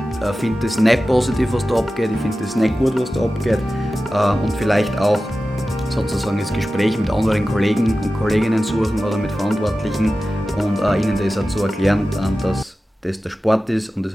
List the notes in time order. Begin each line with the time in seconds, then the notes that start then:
Already playing: G3 A#3 D4 F4 G4 A5 D6
0.00 A5
0.11 kick, shaker
0.24 A#4, shaker
0.39 high bongo, shaker
0.51 G1
0.67 shaker
0.78 cross-stick, high bongo, shaker
0.93 G1, kick, shaker
1.05 A4
1.21 high bongo, shaker
1.31 G1 A#3 D4 F4 G4 A4, kick, shaker
1.50 shaker
1.75 G1, kick, high bongo, shaker
1.88 cross-stick, shaker
2.04 shaker
2.13 D2 A#3 D4 F4 A4
2.32 shaker
2.43 shaker
2.58 high bongo, shaker
2.67 G1 A#3 D4 F4 A4, kick
2.86 shaker
2.97 cross-stick, high bongo, shaker
3.12 G1, shaker
3.40 high bongo, shaker
3.49 C2 C3 D#3 A#3 D4 D#4 G4, kick
3.53 shaker
3.69 shaker
3.93 C2 A4, high bongo, shaker
4.06 A#4, cross-stick, shaker
4.23 shaker
4.31 G1 A#3 D4 D#4 G4
4.48 kick, shaker
4.61 D5, shaker
4.77 high bongo, shaker
4.87 C2
5.04 shaker
5.14 C5, cross-stick, high bongo, shaker
5.29 C2, kick, shaker
5.58 high bongo, shaker
5.67 C2 A#3 D4 D#4 G4 A#4, kick, shaker
5.85 shaker
6.11 C2, kick, high bongo, shaker
6.23 A#4, cross-stick, shaker
6.40 shaker
6.50 G1 A#3 D4 D#4 G4, high bongo
6.67 shaker
6.79 shaker
6.94 high bongo, shaker
7.04 G1, kick
7.22 shaker
7.32 cross-stick, high bongo, shaker
7.47 C2 A#3 D4 D#4 G4, shaker
7.77 high bongo, shaker
7.85 G1 G3 A#3 D4 F4 G4 A4 A5, kick, shaker
8.03 closed hi-hat, shaker
8.30 G1 A4, closed hi-hat, high bongo, shaker
8.42 A#4, cross-stick, shaker
8.57 closed hi-hat, shaker
8.67 D2 A#3 D4 F4 A4, high bongo
8.84 kick, closed hi-hat, shaker
8.97 D5, shaker
9.11 closed hi-hat, high bongo, shaker
9.23 G1
9.34 C5
9.39 closed hi-hat, shaker
9.51 D5, cross-stick, high bongo, shaker
9.66 G1, kick, closed hi-hat, shaker
9.89 C5
9.94 closed hi-hat, high bongo, shaker
10.03 G1 A#3 D4 F4 A5, kick, shaker
10.07 A#4
10.22 closed hi-hat, shaker
10.44 G1 A#4, kick
10.49 closed hi-hat, high bongo, shaker
10.60 D5, cross-stick, shaker
10.76 closed hi-hat, shaker
10.86 D2 A#3 D4 F4 A4
11.03 closed hi-hat, shaker
11.16 shaker
11.30 closed hi-hat, high bongo, shaker
11.39 G1 A#3 D4 F4 A4, kick
11.58 closed hi-hat, shaker
11.69 cross-stick, high bongo, shaker
11.84 G1, closed hi-hat, shaker
12.12 closed hi-hat, high bongo, shaker
12.21 C2 C3 D#3 A#3 D4 D#4 G4, kick, shaker
12.39 closed hi-hat, shaker